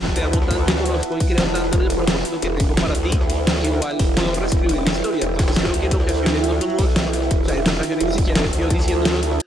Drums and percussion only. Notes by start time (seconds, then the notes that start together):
0.07 kick, snare
0.16 open hi-hat, ride
0.24 snare
0.33 kick, closed hi-hat, ride
0.42 snare
0.51 kick, closed hi-hat, ride
0.68 snare, closed hi-hat, ride
0.77 snare
0.86 open hi-hat, ride
0.94 snare
1.03 closed hi-hat, ride
1.12 ride
1.20 kick, closed hi-hat, ride
1.38 snare, closed hi-hat, ride
1.47 snare
1.55 open hi-hat, ride
1.64 snare
1.73 kick, closed hi-hat, ride
1.90 closed hi-hat, ride
2.07 snare, closed hi-hat, ride
2.25 open hi-hat, ride
2.34 snare
2.42 closed hi-hat, ride
2.60 kick, closed hi-hat, ride
2.77 snare, closed hi-hat, ride
2.86 kick, snare
2.95 open hi-hat, ride
3.03 snare
3.12 kick, closed hi-hat, ride
3.21 snare
3.30 closed hi-hat, ride
3.47 snare, closed hi-hat, ride
3.56 snare
3.64 open hi-hat, ride
3.73 snare
3.82 closed hi-hat, ride
3.91 ride
3.99 kick, closed hi-hat, open hi-hat, ride
4.17 snare, closed hi-hat, ride
4.26 snare
4.34 open hi-hat, ride
4.43 snare
4.52 kick, closed hi-hat, ride
4.69 closed hi-hat, ride
4.87 snare, closed hi-hat, ride
5.04 open hi-hat, ride
5.13 snare
5.22 closed hi-hat, ride
5.39 kick, snare, closed hi-hat, ride
5.48 snare, ride
5.56 snare, closed hi-hat, ride
5.65 kick, snare, ride
5.74 open hi-hat, ride
5.83 snare
5.91 kick, closed hi-hat, ride
6.00 snare
6.09 closed hi-hat, ride
6.26 snare, closed hi-hat, ride
6.35 snare
6.44 open hi-hat, ride
6.52 snare
6.61 closed hi-hat, ride
6.70 ride
6.79 kick, closed hi-hat, open hi-hat, ride
6.96 snare, closed hi-hat, ride
7.05 snare
7.13 open hi-hat, ride
7.22 snare
7.31 kick, closed hi-hat, ride
7.48 closed hi-hat, ride
7.66 snare, closed hi-hat, ride
7.83 open hi-hat, ride
7.92 snare
8.01 closed hi-hat, ride
8.18 kick, closed hi-hat, ride
8.35 snare, closed hi-hat, ride
8.44 kick, snare
8.53 open hi-hat, ride
8.62 snare
8.70 kick, closed hi-hat, ride
8.79 snare
8.88 closed hi-hat, ride
9.05 snare, closed hi-hat, ride
9.14 snare
9.23 open hi-hat, ride
9.31 snare